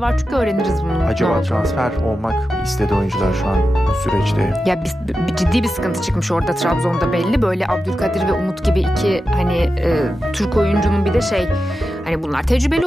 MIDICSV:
0, 0, Header, 1, 4, 480
1, 0, Start_track
1, 0, Tempo, 317628
1, 88, Time_signature, 4, 2, 24, 8
1, 19378, End_track
2, 0, Start_track
2, 0, Title_t, "Upright piano"
2, 0, Program_c, 0, 0
2, 135, Note_on_c, 0, 75, 73
2, 153, Note_on_c, 0, 63, 55
2, 210, Note_off_c, 0, 75, 0
2, 228, Note_off_c, 0, 63, 0
2, 405, Note_on_c, 0, 71, 52
2, 425, Note_on_c, 0, 59, 44
2, 575, Note_off_c, 0, 59, 0
2, 581, Note_off_c, 0, 71, 0
2, 589, Note_on_c, 0, 76, 68
2, 606, Note_on_c, 0, 64, 57
2, 856, Note_off_c, 0, 76, 0
2, 865, Note_off_c, 0, 64, 0
2, 875, Note_on_c, 0, 56, 59
2, 878, Note_on_c, 0, 51, 62
2, 885, Note_on_c, 0, 57, 59
2, 892, Note_on_c, 0, 61, 66
2, 897, Note_on_c, 0, 80, 85
2, 906, Note_on_c, 0, 68, 58
2, 1033, Note_off_c, 0, 56, 0
2, 1034, Note_off_c, 0, 51, 0
2, 1037, Note_off_c, 0, 57, 0
2, 1041, Note_off_c, 0, 61, 0
2, 1327, Note_off_c, 0, 80, 0
2, 1332, Note_off_c, 0, 68, 0
2, 1351, Note_on_c, 0, 78, 66
2, 1368, Note_on_c, 0, 66, 51
2, 1515, Note_on_c, 0, 76, 70
2, 1525, Note_off_c, 0, 66, 0
2, 1534, Note_off_c, 0, 78, 0
2, 1543, Note_on_c, 0, 64, 59
2, 1797, Note_off_c, 0, 76, 0
2, 1811, Note_off_c, 0, 64, 0
2, 1820, Note_on_c, 0, 51, 53
2, 1824, Note_on_c, 0, 56, 49
2, 1834, Note_on_c, 0, 61, 59
2, 1834, Note_on_c, 0, 75, 72
2, 1837, Note_on_c, 0, 57, 50
2, 1841, Note_on_c, 0, 63, 55
2, 1985, Note_off_c, 0, 51, 0
2, 1987, Note_off_c, 0, 56, 0
2, 1992, Note_off_c, 0, 61, 0
2, 1993, Note_off_c, 0, 57, 0
2, 2001, Note_off_c, 0, 63, 0
2, 2013, Note_on_c, 0, 73, 71
2, 2015, Note_off_c, 0, 75, 0
2, 2042, Note_on_c, 0, 61, 60
2, 2089, Note_off_c, 0, 73, 0
2, 2117, Note_off_c, 0, 61, 0
2, 2318, Note_on_c, 0, 75, 72
2, 2331, Note_on_c, 0, 63, 52
2, 2469, Note_on_c, 0, 51, 59
2, 2482, Note_on_c, 0, 56, 51
2, 2482, Note_on_c, 0, 57, 54
2, 2493, Note_on_c, 0, 61, 67
2, 3194, Note_off_c, 0, 51, 0
2, 3201, Note_off_c, 0, 56, 0
2, 3201, Note_off_c, 0, 57, 0
2, 3206, Note_off_c, 0, 61, 0
2, 3209, Note_off_c, 0, 75, 0
2, 3215, Note_off_c, 0, 63, 0
2, 3478, Note_on_c, 0, 80, 82
2, 3507, Note_on_c, 0, 68, 62
2, 3554, Note_off_c, 0, 80, 0
2, 3583, Note_off_c, 0, 68, 0
2, 3779, Note_on_c, 0, 78, 93
2, 3805, Note_on_c, 0, 66, 62
2, 4221, Note_off_c, 0, 66, 0
2, 4236, Note_on_c, 0, 80, 74
2, 4253, Note_off_c, 0, 78, 0
2, 4274, Note_on_c, 0, 68, 59
2, 4412, Note_on_c, 0, 81, 82
2, 4415, Note_off_c, 0, 80, 0
2, 4418, Note_off_c, 0, 68, 0
2, 4437, Note_on_c, 0, 69, 64
2, 4488, Note_off_c, 0, 81, 0
2, 4512, Note_off_c, 0, 69, 0
2, 4718, Note_on_c, 0, 83, 77
2, 4749, Note_on_c, 0, 71, 67
2, 4872, Note_on_c, 0, 50, 44
2, 4876, Note_on_c, 0, 54, 43
2, 4882, Note_on_c, 0, 57, 43
2, 4887, Note_on_c, 0, 61, 51
2, 5103, Note_off_c, 0, 71, 0
2, 5126, Note_off_c, 0, 83, 0
2, 5131, Note_on_c, 0, 80, 63
2, 5145, Note_off_c, 0, 50, 0
2, 5147, Note_off_c, 0, 54, 0
2, 5150, Note_off_c, 0, 57, 0
2, 5153, Note_off_c, 0, 61, 0
2, 5188, Note_on_c, 0, 81, 71
2, 5192, Note_off_c, 0, 80, 0
2, 5222, Note_on_c, 0, 69, 56
2, 5352, Note_on_c, 0, 80, 81
2, 5366, Note_on_c, 0, 50, 45
2, 5371, Note_off_c, 0, 69, 0
2, 5371, Note_off_c, 0, 81, 0
2, 5374, Note_on_c, 0, 54, 41
2, 5378, Note_on_c, 0, 57, 43
2, 5384, Note_on_c, 0, 61, 47
2, 5384, Note_on_c, 0, 68, 62
2, 5427, Note_off_c, 0, 80, 0
2, 5460, Note_off_c, 0, 68, 0
2, 5669, Note_on_c, 0, 81, 82
2, 5689, Note_on_c, 0, 69, 65
2, 5834, Note_off_c, 0, 81, 0
2, 5840, Note_on_c, 0, 85, 96
2, 5844, Note_off_c, 0, 50, 0
2, 5844, Note_off_c, 0, 69, 0
2, 5848, Note_off_c, 0, 54, 0
2, 5850, Note_off_c, 0, 57, 0
2, 5852, Note_off_c, 0, 61, 0
2, 5873, Note_on_c, 0, 73, 73
2, 6118, Note_off_c, 0, 85, 0
2, 6135, Note_off_c, 0, 73, 0
2, 6177, Note_on_c, 0, 82, 94
2, 6202, Note_on_c, 0, 70, 58
2, 6326, Note_on_c, 0, 52, 49
2, 6333, Note_on_c, 0, 58, 44
2, 6334, Note_on_c, 0, 56, 43
2, 6343, Note_on_c, 0, 63, 51
2, 6592, Note_off_c, 0, 52, 0
2, 6596, Note_off_c, 0, 56, 0
2, 6596, Note_off_c, 0, 58, 0
2, 6601, Note_off_c, 0, 63, 0
2, 6619, Note_off_c, 0, 70, 0
2, 6641, Note_on_c, 0, 80, 77
2, 6652, Note_off_c, 0, 82, 0
2, 6675, Note_on_c, 0, 68, 58
2, 6716, Note_off_c, 0, 80, 0
2, 6744, Note_off_c, 0, 68, 0
2, 6820, Note_on_c, 0, 76, 72
2, 6846, Note_on_c, 0, 64, 59
2, 7535, Note_off_c, 0, 76, 0
2, 7549, Note_off_c, 0, 64, 0
2, 7773, Note_on_c, 0, 78, 79
2, 7810, Note_on_c, 0, 66, 62
2, 8065, Note_off_c, 0, 66, 0
2, 8074, Note_off_c, 0, 78, 0
2, 8077, Note_on_c, 0, 75, 60
2, 8102, Note_on_c, 0, 63, 48
2, 8251, Note_off_c, 0, 63, 0
2, 8254, Note_on_c, 0, 80, 83
2, 8255, Note_off_c, 0, 75, 0
2, 8281, Note_on_c, 0, 68, 59
2, 8540, Note_off_c, 0, 68, 0
2, 8547, Note_on_c, 0, 83, 76
2, 8555, Note_off_c, 0, 80, 0
2, 8586, Note_on_c, 0, 71, 61
2, 8726, Note_on_c, 0, 54, 50
2, 8730, Note_on_c, 0, 59, 46
2, 8735, Note_on_c, 0, 58, 45
2, 8739, Note_on_c, 0, 63, 53
2, 8992, Note_off_c, 0, 54, 0
2, 8994, Note_off_c, 0, 59, 0
2, 8996, Note_off_c, 0, 58, 0
2, 8998, Note_off_c, 0, 63, 0
2, 9011, Note_off_c, 0, 71, 0
2, 9029, Note_on_c, 0, 82, 63
2, 9037, Note_off_c, 0, 83, 0
2, 9071, Note_on_c, 0, 70, 52
2, 9193, Note_off_c, 0, 82, 0
2, 9216, Note_off_c, 0, 70, 0
2, 9691, Note_on_c, 0, 80, 77
2, 9722, Note_on_c, 0, 68, 58
2, 9977, Note_on_c, 0, 53, 60
2, 9979, Note_on_c, 0, 58, 54
2, 9980, Note_off_c, 0, 68, 0
2, 9988, Note_on_c, 0, 59, 60
2, 9991, Note_on_c, 0, 63, 72
2, 9993, Note_off_c, 0, 80, 0
2, 10000, Note_on_c, 0, 77, 59
2, 10042, Note_on_c, 0, 65, 48
2, 10142, Note_off_c, 0, 53, 0
2, 10143, Note_off_c, 0, 58, 0
2, 10147, Note_off_c, 0, 59, 0
2, 10149, Note_off_c, 0, 63, 0
2, 10151, Note_on_c, 0, 82, 84
2, 10177, Note_off_c, 0, 77, 0
2, 10182, Note_off_c, 0, 65, 0
2, 10229, Note_on_c, 0, 70, 65
2, 10433, Note_off_c, 0, 82, 0
2, 10475, Note_off_c, 0, 70, 0
2, 10477, Note_on_c, 0, 85, 93
2, 10540, Note_on_c, 0, 73, 65
2, 10628, Note_on_c, 0, 53, 58
2, 10636, Note_on_c, 0, 58, 51
2, 10639, Note_on_c, 0, 59, 52
2, 10644, Note_on_c, 0, 65, 68
2, 10903, Note_off_c, 0, 53, 0
2, 10907, Note_off_c, 0, 58, 0
2, 10909, Note_off_c, 0, 59, 0
2, 10911, Note_off_c, 0, 65, 0
2, 10932, Note_on_c, 0, 83, 67
2, 10949, Note_off_c, 0, 73, 0
2, 10963, Note_off_c, 0, 85, 0
2, 10995, Note_on_c, 0, 71, 50
2, 11105, Note_off_c, 0, 83, 0
2, 11138, Note_off_c, 0, 71, 0
2, 11640, Note_on_c, 0, 63, 66
2, 11650, Note_on_c, 0, 75, 85
2, 11716, Note_off_c, 0, 63, 0
2, 11725, Note_off_c, 0, 75, 0
2, 11907, Note_on_c, 0, 71, 71
2, 11919, Note_on_c, 0, 59, 57
2, 11982, Note_off_c, 0, 71, 0
2, 11995, Note_off_c, 0, 59, 0
2, 12079, Note_on_c, 0, 52, 46
2, 12081, Note_on_c, 0, 56, 42
2, 12084, Note_on_c, 0, 58, 46
2, 12087, Note_on_c, 0, 63, 52
2, 12108, Note_on_c, 0, 76, 85
2, 12120, Note_on_c, 0, 64, 68
2, 12374, Note_off_c, 0, 76, 0
2, 12380, Note_off_c, 0, 64, 0
2, 12394, Note_on_c, 0, 80, 85
2, 12408, Note_on_c, 0, 68, 63
2, 12561, Note_off_c, 0, 52, 0
2, 12562, Note_off_c, 0, 56, 0
2, 12563, Note_off_c, 0, 58, 0
2, 12564, Note_off_c, 0, 68, 0
2, 12565, Note_off_c, 0, 63, 0
2, 12574, Note_off_c, 0, 80, 0
2, 12584, Note_on_c, 0, 75, 77
2, 12597, Note_on_c, 0, 63, 58
2, 13028, Note_off_c, 0, 63, 0
2, 13062, Note_on_c, 0, 76, 81
2, 13068, Note_off_c, 0, 75, 0
2, 13088, Note_on_c, 0, 64, 67
2, 13138, Note_off_c, 0, 76, 0
2, 13164, Note_off_c, 0, 64, 0
2, 13357, Note_on_c, 0, 78, 83
2, 13393, Note_on_c, 0, 66, 67
2, 13522, Note_on_c, 0, 58, 49
2, 13527, Note_on_c, 0, 54, 56
2, 13527, Note_on_c, 0, 59, 47
2, 13535, Note_on_c, 0, 63, 59
2, 13791, Note_off_c, 0, 58, 0
2, 13793, Note_off_c, 0, 59, 0
2, 13794, Note_off_c, 0, 54, 0
2, 13796, Note_off_c, 0, 78, 0
2, 13798, Note_off_c, 0, 63, 0
2, 13816, Note_off_c, 0, 66, 0
2, 14010, Note_on_c, 0, 80, 77
2, 14047, Note_on_c, 0, 68, 63
2, 14285, Note_off_c, 0, 80, 0
2, 14304, Note_off_c, 0, 68, 0
2, 14307, Note_on_c, 0, 78, 71
2, 14338, Note_on_c, 0, 66, 54
2, 14382, Note_off_c, 0, 78, 0
2, 14412, Note_off_c, 0, 66, 0
2, 14485, Note_on_c, 0, 77, 64
2, 14510, Note_on_c, 0, 65, 55
2, 14962, Note_on_c, 0, 58, 49
2, 14963, Note_on_c, 0, 53, 53
2, 14974, Note_on_c, 0, 59, 50
2, 14977, Note_on_c, 0, 63, 60
2, 15209, Note_off_c, 0, 77, 0
2, 15222, Note_off_c, 0, 65, 0
2, 15232, Note_off_c, 0, 53, 0
2, 15232, Note_off_c, 0, 58, 0
2, 15238, Note_off_c, 0, 59, 0
2, 15240, Note_off_c, 0, 63, 0
2, 15445, Note_on_c, 0, 75, 78
2, 15480, Note_on_c, 0, 63, 64
2, 15521, Note_off_c, 0, 75, 0
2, 15556, Note_off_c, 0, 63, 0
2, 15749, Note_on_c, 0, 71, 62
2, 15782, Note_on_c, 0, 59, 48
2, 15915, Note_off_c, 0, 71, 0
2, 15933, Note_off_c, 0, 59, 0
2, 15975, Note_on_c, 0, 76, 85
2, 15994, Note_on_c, 0, 64, 65
2, 16220, Note_on_c, 0, 52, 69
2, 16221, Note_on_c, 0, 56, 61
2, 16228, Note_on_c, 0, 58, 59
2, 16229, Note_off_c, 0, 76, 0
2, 16230, Note_on_c, 0, 63, 70
2, 16240, Note_off_c, 0, 64, 0
2, 16260, Note_on_c, 0, 80, 97
2, 16282, Note_on_c, 0, 68, 68
2, 16385, Note_off_c, 0, 52, 0
2, 16386, Note_off_c, 0, 56, 0
2, 16389, Note_off_c, 0, 58, 0
2, 16390, Note_off_c, 0, 63, 0
2, 16700, Note_on_c, 0, 52, 55
2, 16702, Note_off_c, 0, 68, 0
2, 16703, Note_on_c, 0, 58, 50
2, 16704, Note_on_c, 0, 63, 61
2, 16707, Note_on_c, 0, 56, 51
2, 16730, Note_on_c, 0, 78, 77
2, 16736, Note_off_c, 0, 80, 0
2, 16742, Note_on_c, 0, 66, 59
2, 16805, Note_off_c, 0, 78, 0
2, 16816, Note_off_c, 0, 66, 0
2, 16866, Note_off_c, 0, 52, 0
2, 16867, Note_off_c, 0, 58, 0
2, 16868, Note_off_c, 0, 63, 0
2, 16869, Note_off_c, 0, 56, 0
2, 16910, Note_on_c, 0, 76, 84
2, 16933, Note_on_c, 0, 64, 67
2, 17176, Note_off_c, 0, 76, 0
2, 17189, Note_off_c, 0, 64, 0
2, 17198, Note_on_c, 0, 75, 79
2, 17224, Note_on_c, 0, 63, 60
2, 17375, Note_off_c, 0, 63, 0
2, 17378, Note_off_c, 0, 75, 0
2, 17378, Note_on_c, 0, 73, 78
2, 17396, Note_on_c, 0, 61, 62
2, 17660, Note_off_c, 0, 61, 0
2, 17678, Note_on_c, 0, 75, 63
2, 17680, Note_off_c, 0, 73, 0
2, 17701, Note_on_c, 0, 63, 51
2, 17833, Note_off_c, 0, 63, 0
2, 17839, Note_on_c, 0, 52, 51
2, 17847, Note_on_c, 0, 56, 46
2, 17855, Note_on_c, 0, 58, 49
2, 17855, Note_on_c, 0, 63, 54
2, 18112, Note_off_c, 0, 52, 0
2, 18116, Note_off_c, 0, 56, 0
2, 18120, Note_off_c, 0, 58, 0
2, 18120, Note_off_c, 0, 63, 0
2, 18572, Note_off_c, 0, 75, 0
2, 19298, Note_on_c, 0, 51, 61
2, 19299, Note_on_c, 0, 75, 87
2, 19305, Note_on_c, 0, 56, 56
2, 19306, Note_on_c, 0, 57, 55
2, 19313, Note_on_c, 0, 61, 63
2, 19378, Note_off_c, 0, 51, 0
2, 19378, Note_off_c, 0, 56, 0
2, 19378, Note_off_c, 0, 57, 0
2, 19378, Note_off_c, 0, 61, 0
2, 19378, Note_off_c, 0, 75, 0
2, 19378, End_track
3, 0, Start_track
3, 0, Title_t, "Upright bass"
3, 0, Program_c, 1, 32
3, 71, Note_on_c, 1, 35, 68
3, 356, Note_off_c, 1, 35, 0
3, 546, Note_on_c, 1, 39, 72
3, 1013, Note_off_c, 1, 39, 0
3, 1022, Note_on_c, 1, 37, 76
3, 1498, Note_off_c, 1, 37, 0
3, 1507, Note_on_c, 1, 39, 79
3, 1980, Note_off_c, 1, 39, 0
3, 1992, Note_on_c, 1, 42, 73
3, 2463, Note_off_c, 1, 42, 0
3, 2477, Note_on_c, 1, 40, 77
3, 2945, Note_off_c, 1, 40, 0
3, 2962, Note_on_c, 1, 39, 77
3, 3428, Note_off_c, 1, 39, 0
3, 3449, Note_on_c, 1, 37, 73
3, 3907, Note_off_c, 1, 37, 0
3, 3916, Note_on_c, 1, 35, 69
3, 4384, Note_off_c, 1, 35, 0
3, 4404, Note_on_c, 1, 34, 80
3, 4861, Note_off_c, 1, 34, 0
3, 4870, Note_on_c, 1, 33, 74
3, 5328, Note_off_c, 1, 33, 0
3, 5338, Note_on_c, 1, 35, 77
3, 5814, Note_off_c, 1, 35, 0
3, 5832, Note_on_c, 1, 30, 68
3, 6302, Note_off_c, 1, 30, 0
3, 6313, Note_on_c, 1, 32, 80
3, 6777, Note_off_c, 1, 32, 0
3, 6786, Note_on_c, 1, 34, 66
3, 7070, Note_off_c, 1, 34, 0
3, 7279, Note_on_c, 1, 37, 78
3, 7745, Note_off_c, 1, 37, 0
3, 7761, Note_on_c, 1, 39, 69
3, 8227, Note_off_c, 1, 39, 0
3, 8235, Note_on_c, 1, 40, 81
3, 8703, Note_off_c, 1, 40, 0
3, 8720, Note_on_c, 1, 42, 69
3, 9186, Note_off_c, 1, 42, 0
3, 9200, Note_on_c, 1, 44, 78
3, 9657, Note_off_c, 1, 44, 0
3, 9666, Note_on_c, 1, 49, 72
3, 10134, Note_off_c, 1, 49, 0
3, 10143, Note_on_c, 1, 47, 74
3, 10600, Note_off_c, 1, 47, 0
3, 10610, Note_on_c, 1, 46, 71
3, 11091, Note_off_c, 1, 46, 0
3, 11107, Note_on_c, 1, 44, 81
3, 11580, Note_off_c, 1, 44, 0
3, 11588, Note_on_c, 1, 42, 77
3, 12060, Note_off_c, 1, 42, 0
3, 12077, Note_on_c, 1, 40, 81
3, 12539, Note_off_c, 1, 40, 0
3, 12548, Note_on_c, 1, 39, 75
3, 13021, Note_off_c, 1, 39, 0
3, 13037, Note_on_c, 1, 37, 80
3, 13492, Note_off_c, 1, 37, 0
3, 13501, Note_on_c, 1, 32, 66
3, 13789, Note_off_c, 1, 32, 0
3, 13987, Note_on_c, 1, 35, 76
3, 14461, Note_off_c, 1, 35, 0
3, 14476, Note_on_c, 1, 37, 74
3, 14936, Note_off_c, 1, 37, 0
3, 14945, Note_on_c, 1, 34, 74
3, 15420, Note_off_c, 1, 34, 0
3, 15428, Note_on_c, 1, 37, 73
3, 15902, Note_off_c, 1, 37, 0
3, 15913, Note_on_c, 1, 39, 78
3, 16378, Note_off_c, 1, 39, 0
3, 16387, Note_on_c, 1, 40, 72
3, 16857, Note_off_c, 1, 40, 0
3, 16866, Note_on_c, 1, 44, 78
3, 17020, Note_off_c, 1, 44, 0
3, 17020, Note_on_c, 1, 42, 53
3, 17172, Note_off_c, 1, 42, 0
3, 17181, Note_on_c, 1, 40, 60
3, 17342, Note_off_c, 1, 40, 0
3, 17349, Note_on_c, 1, 42, 69
3, 17824, Note_off_c, 1, 42, 0
3, 17832, Note_on_c, 1, 40, 75
3, 18296, Note_off_c, 1, 40, 0
3, 18305, Note_on_c, 1, 39, 75
3, 18782, Note_off_c, 1, 39, 0
3, 18794, Note_on_c, 1, 37, 79
3, 19259, Note_off_c, 1, 37, 0
3, 19268, Note_on_c, 1, 35, 69
3, 19378, Note_off_c, 1, 35, 0
3, 19378, End_track
4, 0, Start_track
4, 0, Title_t, "Muted upright bass strokes"
4, 373, Note_on_c, 9, 29, 36
4, 524, Note_off_c, 9, 29, 0
4, 7102, Note_on_c, 9, 29, 33
4, 7253, Note_off_c, 9, 29, 0
4, 13806, Note_on_c, 9, 29, 35
4, 13957, Note_off_c, 9, 29, 0
4, 19378, End_track
0, 0, End_of_file